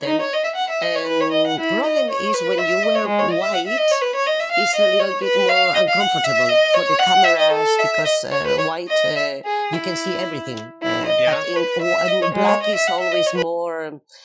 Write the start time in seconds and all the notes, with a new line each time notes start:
0.07 D#4
0.21 C#5
0.33 D#5
0.44 E5
0.56 F#5
0.69 E5
0.82 D#5
0.95 C#5
1.07 B4
1.21 C#5
1.32 D#5
1.47 F#5
1.60 E4
1.85 D#5
2.10 C#5
2.34 B4
2.58 E5
2.83 D#5
2.95 C#5
3.07 G#3
3.19 C#5
3.31 D#5
3.43 E5
3.54 F#5
3.67 E5
3.77 D#5
3.91 C#5
4.01 B4
4.15 C#5
4.26 D#5
4.39 E5
4.52 F5
4.75 D#5
4.99 C#5
5.24 B4
5.49 F5
5.75 D#5
5.88 F5
6.00 F#5
6.24 E5
6.49 D#5
6.74 C#5
6.99 F#5
7.24 E5
7.39 D#5
7.51 A4
7.79 E5
8.05 D#5
8.31 C#5
8.47 B4
8.58 C#5
8.88 D#5
9.16 E5
9.45 G#4
9.73 E4
10.82 E4
11.06 D#5
11.32 C#5
11.56 B4
11.81 E5
12.08 D#5
12.22 C#5
12.35 G#3
12.49 C#5
12.63 D#5
12.75 E5
12.87 F#5
13.00 E5
13.11 D#5
13.26 C#5
13.38 B4